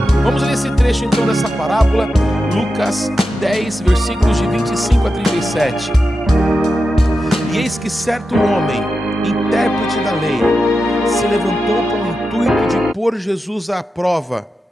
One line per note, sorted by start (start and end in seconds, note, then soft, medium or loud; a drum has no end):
0.00 0.11 G#1 medium
0.00 0.11 G#2 medium
0.00 0.12 C4 medium
0.00 0.11 D#4 medium
0.00 0.10 G#4 medium
0.00 0.74 G#4 medium
0.00 0.39 C#5 loud
0.00 0.74 F5 medium
0.07 2.12 C#2 medium
0.07 0.55 C#3 soft
0.07 2.12 C#3 medium
0.07 0.55 F3 soft
0.07 2.10 G#3 medium
0.07 0.55 G#3 soft
0.07 2.11 C#4 medium
0.07 0.17 D#4 soft
0.07 kick medium
0.07 closed hi-hat medium
0.12 2.13 G#4 medium
0.17 2.15 F4 soft
0.44 closed hi-hat soft
0.78 1.10 A#4 medium
0.78 kick medium
0.78 closed hi-hat soft
1.12 1.43 C#3 soft
1.12 1.43 F3 soft
1.12 1.43 G#3 soft
1.12 2.12 C#4 medium
1.12 2.12 F4 medium
1.12 2.12 G#4 medium
1.12 snare medium
1.12 clap medium
1.12 closed hi-hat medium
1.46 closed hi-hat soft
1.81 kick medium
1.81 closed hi-hat soft
2.13 4.18 G#1 medium
2.13 2.61 G#2 soft
2.13 4.18 G#2 medium
2.13 2.61 D#3 soft
2.13 4.16 G#3 medium
2.13 2.22 A#3 soft
2.13 3.15 C4 medium
2.13 3.14 D#4 soft
2.13 4.18 D#4 medium
2.13 2.89 G4 medium
2.13 kick medium
2.13 closed hi-hat medium
2.18 4.20 C4 medium
2.18 4.19 G#4 medium
2.51 closed hi-hat soft
2.85 closed hi-hat soft
3.19 snare medium
3.19 clap medium
3.19 closed hi-hat medium
3.53 snare soft
3.53 closed hi-hat soft
3.87 4.86 F4 medium
3.87 4.52 A#4 medium
3.87 4.86 D5 medium
3.87 kick medium
3.87 closed hi-hat soft
4.20 6.25 A#1 medium
4.20 4.67 A#2 soft
4.20 6.25 A#2 medium
4.20 4.67 D3 soft
4.20 6.24 G#3 medium
4.20 4.68 G#3 soft
4.20 6.24 A#3 medium
4.20 6.25 D4 medium
4.20 kick medium
4.20 closed hi-hat medium
4.25 6.26 F4 medium
4.58 closed hi-hat soft
4.84 4.91 G#4 medium
4.90 5.26 G4 medium
4.90 kick medium
4.90 closed hi-hat soft
5.25 6.24 D4 medium
5.25 5.93 F4 medium
5.25 5.96 G#4 medium
5.25 snare medium
5.25 clap medium
5.25 closed hi-hat medium
5.60 closed hi-hat soft
5.94 6.26 F4 medium
5.94 kick medium
5.94 closed hi-hat soft
6.26 8.31 D#2 medium
6.26 7.30 D#3 soft
6.26 8.31 D#3 medium
6.26 8.30 G3 medium
6.26 7.31 G3 medium
6.26 8.31 A#3 soft
6.26 7.31 A#3 medium
6.26 7.62 D#4 medium
6.26 8.31 D#4 soft
6.26 kick medium
6.26 closed hi-hat medium
6.31 6.36 F#4 soft
6.38 8.36 G4 medium
6.64 closed hi-hat soft
6.98 kick medium
6.98 snare soft
6.98 closed hi-hat soft
7.31 7.62 D#3 soft
7.31 7.63 G3 soft
7.31 7.63 A#3 soft
7.31 snare medium
7.31 clap medium
7.31 closed hi-hat medium
7.65 closed hi-hat soft
8.00 closed hi-hat soft
8.33 10.37 G#1 medium
8.33 10.37 G#2 medium
8.33 10.36 G#3 medium
8.33 10.37 G#3 medium
8.33 8.41 B3 medium
8.33 10.37 D#4 medium
8.33 10.38 D#4 medium
8.33 10.37 G4 medium
8.33 8.41 B4 medium
8.38 10.40 C4 medium
8.38 10.39 G4 medium
8.38 10.40 C5 medium
9.40 10.38 C4 medium
9.40 10.39 D#4 medium
9.40 10.38 G4 medium
10.39 12.44 A#1 medium
10.39 12.44 A#2 medium
10.39 12.44 G#3 medium
10.39 12.43 A#3 medium
10.39 10.48 C4 soft
10.39 10.48 C#4 soft
10.39 11.41 D4 medium
10.39 12.44 F4 soft
10.39 12.45 F4 medium
10.39 11.42 F4 medium
10.39 12.44 A#4 medium
10.39 11.11 A#4 loud
10.44 12.47 D4 soft
10.44 12.47 D4 medium
10.44 12.46 G#4 medium
11.12 11.46 G#4 medium
11.47 12.46 D4 medium
11.47 12.45 F4 medium
11.47 12.20 G#4 medium
12.46 12.94 A1 medium
12.46 12.94 A2 medium
12.46 12.55 G#3 medium
12.46 12.94 C4 medium
12.46 12.94 D#4 medium
12.46 12.94 F4 medium
12.46 12.94 C5 medium
12.51 12.94 A3 medium
12.51 12.56 G#4 medium
12.57 12.94 A4 medium